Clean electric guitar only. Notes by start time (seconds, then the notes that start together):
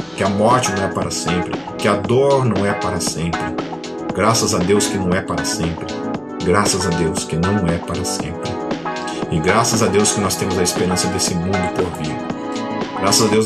0.64 D#4 F#4 G#4
1.16 muted clean electric guitar stroke
1.27 D#4 F#4 G#4
1.52 muted clean electric guitar stroke
1.67 muted clean electric guitar stroke
1.79 muted clean electric guitar stroke
2.69 D#4 F#4 G#4
3.21 muted clean electric guitar stroke
3.33 D#4 F#4 G#4
3.58 muted clean electric guitar stroke
3.72 muted clean electric guitar stroke
3.84 muted clean electric guitar stroke
4.75 B3 C#4 D#4 G#4
5.26 muted clean electric guitar stroke
5.37 B3 C#4 D#4 B4
5.63 muted clean electric guitar stroke
5.77 muted clean electric guitar stroke
5.89 muted clean electric guitar stroke
6.79 B3 F#4 A4
7.31 muted clean electric guitar stroke
7.43 B3 F#4 A4
7.68 muted clean electric guitar stroke
7.82 muted clean electric guitar stroke
7.94 muted clean electric guitar stroke
8.85 D#4 F#4 G#4
9.37 muted clean electric guitar stroke
9.48 D#4 F#4 G#4
9.74 muted clean electric guitar stroke
9.87 muted clean electric guitar stroke
9.99 muted clean electric guitar stroke
10.90 D#4 F#4 G#4
11.42 muted clean electric guitar stroke
11.53 D#4 F#4 G#4
11.79 muted clean electric guitar stroke
11.93 muted clean electric guitar stroke
12.05 muted clean electric guitar stroke
12.95 B3 C#4 D#4 G#4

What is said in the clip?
que a morte não é para sempre, que a dor não é para sempre. Graças a Deus que não é para sempre. Graças a Deus que não é para sempre. E graças a Deus que nós temos a esperança desse mundo por vir. Graças a Deus